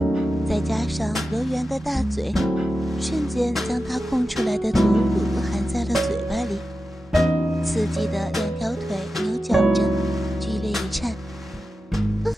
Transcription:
Already playing: D#2 F#3 A3 C#4
0.00 D#4
1.15 brush sweep, snare, hi-hat pedal
1.94 C#2
2.34 D2 F#3 A3, brush sweep, snare
2.39 C4 E4
3.55 A4, brush sweep, snare, hi-hat pedal
3.96 G#4
4.36 F#4, snare
4.74 C#2 F#3 B3 D#4 E4, brush sweep, snare
5.95 C#5, brush sweep, snare, hi-hat pedal
7.13 E2 B3 D#5, brush sweep, snare
7.17 C#4 D#4
7.96 C#5
8.34 B4, brush sweep, snare, hi-hat pedal
8.77 G#4
9.15 F#4, snare
9.51 C#2 F#3 B3 C#5, brush sweep
9.58 D#4
9.62 E4
10.74 brush sweep, snare, hi-hat pedal
11.53 muted upright bass stroke
11.92 G#1, brush sweep, snare

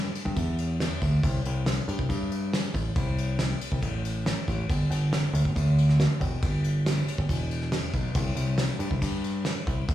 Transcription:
0.15 crash
0.25 G2, kick
0.36 E2, kick, crash
0.58 crash
0.80 snare, crash
1.02 D2, kick, crash
1.23 C2, kick, crash
1.45 C2, crash
1.66 snare, crash
1.88 G2, crash
1.99 C2, kick
2.09 G2, kick, crash
2.31 crash
2.53 snare, crash
2.74 A1, kick, crash
2.96 C2, kick, crash
3.18 crash
3.39 snare, crash
3.61 crash
3.72 C2, kick
3.82 A1, kick, crash
4.05 crash
4.26 snare, crash
4.48 A1, kick, crash
4.70 G1, kick, crash
4.90 G1, crash
5.13 snare, crash
5.33 D2, crash
5.45 G1, kick
5.56 D2, kick, crash
5.78 crash
5.89 snare
6.00 snare, crash
6.20 E1, kick, crash
6.42 G1, kick, crash
6.64 crash
6.86 snare, crash
7.08 crash
7.18 G1, kick
7.29 E1, kick, crash
7.51 crash
7.62 snare
7.72 snare, crash
7.93 B1, kick, crash
8.15 C2, kick, crash
8.35 C2, crash
8.58 snare, crash
8.79 G2, crash
8.91 C2, kick
9.02 G2, kick, crash
9.24 crash
9.45 snare, crash
9.67 C2, kick, crash
9.89 D2, kick, crash

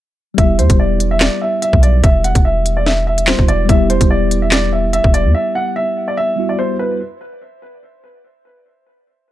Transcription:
0.34 E1 G3 B3 E5, kick, closed hi-hat
0.39 E4 G4
0.59 E2 C5, closed hi-hat
0.70 E1, kick, closed hi-hat
0.79 D5
1.00 closed hi-hat
1.11 E5
1.20 D5, snare, clap, closed hi-hat
1.42 E5
1.62 E5, closed hi-hat
1.73 B1, kick
1.83 D5, closed hi-hat
2.04 E1 E5, kick, closed hi-hat
2.24 F#5, closed hi-hat
2.35 E1, kick, closed hi-hat
2.45 E5
2.66 closed hi-hat
2.77 D5
2.86 E5, snare
3.07 E5
3.18 closed hi-hat
3.26 G3 B3 E4 F#4 C5, snare, clap
3.39 E1, kick
3.48 E1 D5, closed hi-hat
3.65 E1 G3 B3 E5, kick, closed hi-hat
3.70 E4 G4
3.90 C5, closed hi-hat
4.01 E1, kick, closed hi-hat
4.10 D5
4.31 closed hi-hat
4.42 E5
4.51 D5, snare, clap, closed hi-hat
4.73 E5
4.93 E5, closed hi-hat
5.04 E1, kick
5.14 D5, closed hi-hat
5.25 E2
5.35 E5
5.55 F#5
5.76 E5
6.08 D5
6.17 E5
6.36 G3 B3 E4 F#4
6.49 D5
6.59 C5
6.79 B4

